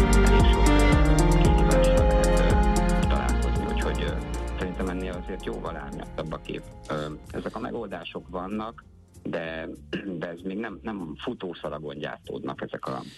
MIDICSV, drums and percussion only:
0, 0, Header, 1, 2, 480
1, 0, Start_track
1, 0, Tempo, 526316
1, 837, Time_signature, 4, 2, 24, 8
1, 9478, End_track
2, 0, Start_track
2, 0, Title_t, "Drums"
2, 1, Note_on_c, 9, 42, 20
2, 92, Note_off_c, 9, 42, 0
2, 118, Note_on_c, 9, 42, 62
2, 209, Note_off_c, 9, 42, 0
2, 242, Note_on_c, 9, 42, 29
2, 333, Note_off_c, 9, 42, 0
2, 361, Note_on_c, 9, 36, 93
2, 363, Note_on_c, 9, 42, 37
2, 453, Note_off_c, 9, 36, 0
2, 454, Note_off_c, 9, 42, 0
2, 486, Note_on_c, 9, 42, 18
2, 577, Note_off_c, 9, 42, 0
2, 605, Note_on_c, 9, 42, 61
2, 696, Note_off_c, 9, 42, 0
2, 724, Note_on_c, 9, 42, 28
2, 815, Note_off_c, 9, 42, 0
2, 842, Note_on_c, 9, 36, 91
2, 842, Note_on_c, 9, 42, 35
2, 933, Note_off_c, 9, 36, 0
2, 934, Note_off_c, 9, 42, 0
2, 961, Note_on_c, 9, 42, 19
2, 1052, Note_off_c, 9, 42, 0
2, 1082, Note_on_c, 9, 42, 61
2, 1173, Note_off_c, 9, 42, 0
2, 1200, Note_on_c, 9, 42, 27
2, 1291, Note_off_c, 9, 42, 0
2, 1320, Note_on_c, 9, 42, 34
2, 1321, Note_on_c, 9, 36, 93
2, 1411, Note_off_c, 9, 42, 0
2, 1412, Note_off_c, 9, 36, 0
2, 1443, Note_on_c, 9, 42, 17
2, 1534, Note_off_c, 9, 42, 0
2, 1562, Note_on_c, 9, 42, 64
2, 1653, Note_off_c, 9, 42, 0
2, 1679, Note_on_c, 9, 42, 27
2, 1771, Note_off_c, 9, 42, 0
2, 1800, Note_on_c, 9, 36, 87
2, 1800, Note_on_c, 9, 42, 39
2, 1891, Note_off_c, 9, 42, 0
2, 1892, Note_off_c, 9, 36, 0
2, 1921, Note_on_c, 9, 42, 18
2, 2012, Note_off_c, 9, 42, 0
2, 2041, Note_on_c, 9, 42, 64
2, 2132, Note_off_c, 9, 42, 0
2, 2160, Note_on_c, 9, 42, 26
2, 2251, Note_off_c, 9, 42, 0
2, 2280, Note_on_c, 9, 42, 37
2, 2281, Note_on_c, 9, 36, 91
2, 2372, Note_off_c, 9, 36, 0
2, 2372, Note_off_c, 9, 42, 0
2, 2401, Note_on_c, 9, 42, 19
2, 2492, Note_off_c, 9, 42, 0
2, 2520, Note_on_c, 9, 42, 63
2, 2611, Note_off_c, 9, 42, 0
2, 2637, Note_on_c, 9, 42, 27
2, 2728, Note_off_c, 9, 42, 0
2, 2761, Note_on_c, 9, 36, 88
2, 2761, Note_on_c, 9, 42, 33
2, 2852, Note_off_c, 9, 36, 0
2, 2852, Note_off_c, 9, 42, 0
2, 2880, Note_on_c, 9, 42, 17
2, 2971, Note_off_c, 9, 42, 0
2, 2998, Note_on_c, 9, 42, 54
2, 3089, Note_off_c, 9, 42, 0
2, 3123, Note_on_c, 9, 42, 26
2, 3214, Note_off_c, 9, 42, 0
2, 3241, Note_on_c, 9, 36, 82
2, 3244, Note_on_c, 9, 42, 32
2, 3332, Note_off_c, 9, 36, 0
2, 3335, Note_off_c, 9, 42, 0
2, 3364, Note_on_c, 9, 42, 17
2, 3455, Note_off_c, 9, 42, 0
2, 3481, Note_on_c, 9, 42, 59
2, 3572, Note_off_c, 9, 42, 0
2, 3602, Note_on_c, 9, 42, 26
2, 3693, Note_off_c, 9, 42, 0
2, 3722, Note_on_c, 9, 36, 79
2, 3722, Note_on_c, 9, 42, 36
2, 3813, Note_off_c, 9, 36, 0
2, 3814, Note_off_c, 9, 42, 0
2, 3843, Note_on_c, 9, 42, 19
2, 3934, Note_off_c, 9, 42, 0
2, 3958, Note_on_c, 9, 42, 59
2, 4049, Note_off_c, 9, 42, 0
2, 4082, Note_on_c, 9, 42, 24
2, 4173, Note_off_c, 9, 42, 0
2, 4203, Note_on_c, 9, 42, 35
2, 4204, Note_on_c, 9, 36, 89
2, 4294, Note_off_c, 9, 42, 0
2, 4295, Note_off_c, 9, 36, 0
2, 4326, Note_on_c, 9, 42, 17
2, 4417, Note_off_c, 9, 42, 0
2, 4442, Note_on_c, 9, 42, 60
2, 4533, Note_off_c, 9, 42, 0
2, 4563, Note_on_c, 9, 42, 26
2, 4654, Note_off_c, 9, 42, 0
2, 4682, Note_on_c, 9, 42, 33
2, 4685, Note_on_c, 9, 36, 84
2, 4773, Note_off_c, 9, 42, 0
2, 4776, Note_off_c, 9, 36, 0
2, 4804, Note_on_c, 9, 42, 16
2, 4895, Note_off_c, 9, 42, 0
2, 4924, Note_on_c, 9, 42, 52
2, 5015, Note_off_c, 9, 42, 0
2, 5045, Note_on_c, 9, 42, 25
2, 5136, Note_off_c, 9, 42, 0
2, 5164, Note_on_c, 9, 36, 80
2, 5164, Note_on_c, 9, 42, 32
2, 5255, Note_off_c, 9, 42, 0
2, 5256, Note_off_c, 9, 36, 0
2, 5286, Note_on_c, 9, 42, 15
2, 5377, Note_off_c, 9, 42, 0
2, 5404, Note_on_c, 9, 42, 57
2, 5495, Note_off_c, 9, 42, 0
2, 5526, Note_on_c, 9, 42, 24
2, 5617, Note_off_c, 9, 42, 0
2, 5645, Note_on_c, 9, 36, 81
2, 5646, Note_on_c, 9, 42, 35
2, 5736, Note_off_c, 9, 36, 0
2, 5737, Note_off_c, 9, 42, 0
2, 5763, Note_on_c, 9, 42, 18
2, 5854, Note_off_c, 9, 42, 0
2, 5883, Note_on_c, 9, 42, 59
2, 5974, Note_off_c, 9, 42, 0
2, 6003, Note_on_c, 9, 42, 23
2, 6094, Note_off_c, 9, 42, 0
2, 6123, Note_on_c, 9, 42, 36
2, 6124, Note_on_c, 9, 36, 78
2, 6214, Note_off_c, 9, 42, 0
2, 6215, Note_off_c, 9, 36, 0
2, 6244, Note_on_c, 9, 42, 17
2, 6335, Note_off_c, 9, 42, 0
2, 6365, Note_on_c, 9, 42, 54
2, 6456, Note_off_c, 9, 42, 0
2, 6484, Note_on_c, 9, 42, 25
2, 6575, Note_off_c, 9, 42, 0
2, 6604, Note_on_c, 9, 36, 86
2, 6605, Note_on_c, 9, 42, 30
2, 6695, Note_off_c, 9, 36, 0
2, 6696, Note_off_c, 9, 42, 0
2, 6726, Note_on_c, 9, 42, 17
2, 6817, Note_off_c, 9, 42, 0
2, 6842, Note_on_c, 9, 42, 55
2, 6933, Note_off_c, 9, 42, 0
2, 6961, Note_on_c, 9, 42, 25
2, 7052, Note_off_c, 9, 42, 0
2, 7082, Note_on_c, 9, 36, 77
2, 7085, Note_on_c, 9, 42, 31
2, 7173, Note_off_c, 9, 36, 0
2, 7176, Note_off_c, 9, 42, 0
2, 7201, Note_on_c, 9, 42, 16
2, 7292, Note_off_c, 9, 42, 0
2, 7321, Note_on_c, 9, 42, 58
2, 7412, Note_off_c, 9, 42, 0
2, 7440, Note_on_c, 9, 42, 23
2, 7531, Note_off_c, 9, 42, 0
2, 7558, Note_on_c, 9, 42, 34
2, 7562, Note_on_c, 9, 36, 81
2, 7649, Note_off_c, 9, 42, 0
2, 7653, Note_off_c, 9, 36, 0
2, 7681, Note_on_c, 9, 42, 17
2, 7772, Note_off_c, 9, 42, 0
2, 7802, Note_on_c, 9, 42, 60
2, 7893, Note_off_c, 9, 42, 0
2, 7920, Note_on_c, 9, 42, 23
2, 8012, Note_off_c, 9, 42, 0
2, 8041, Note_on_c, 9, 36, 82
2, 8041, Note_on_c, 9, 42, 32
2, 8132, Note_off_c, 9, 36, 0
2, 8132, Note_off_c, 9, 42, 0
2, 8162, Note_on_c, 9, 42, 17
2, 8254, Note_off_c, 9, 42, 0
2, 8281, Note_on_c, 9, 42, 54
2, 8373, Note_off_c, 9, 42, 0
2, 8404, Note_on_c, 9, 42, 24
2, 8495, Note_off_c, 9, 42, 0
2, 9478, End_track
0, 0, End_of_file